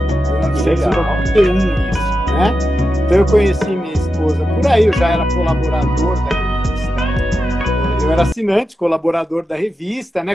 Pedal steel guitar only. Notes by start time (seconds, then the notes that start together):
Already playing: D#5
0.94 C#5
1.38 D#5
1.46 C#5
1.95 B4
2.28 D#5
4.93 C#5
4.98 B4
6.31 D#5
6.98 C#5
7.45 B4
7.61 B4 C#5